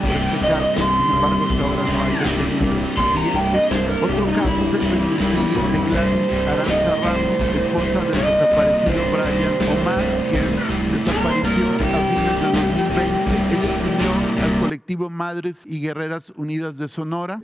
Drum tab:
HH |o---o---o---o---|o---o---o-------|o---o---o---o---|o---o---o---o---|
SD |----o-------o---|----o-------o---|----o-------o---|----o-------o---|
T1 |----------------|-------------o--|----------------|----------------|
T2 |----------------|--------------o-|----------------|----------------|
FT |----------------|---------------o|----------------|----------------|
BD |o-------o-----o-|o-------o-------|o-------o-------|o-------o-------|

HH |o---o---o---o---|
SD |---oo-------o---|
T1 |----------------|
T2 |----------------|
FT |----------------|
BD |o-------o-------|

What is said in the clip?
por este caso. Sin embargo, hasta ahora no hay detenidos. Siguiente. Otro caso es el feminicidio de Gladys Aranza Ramos, esposa del desaparecido Brian Omar, quien desapareció a fines de 2020. Ella se unió al colectivo Madres y Guerreras Unidas de Sonora.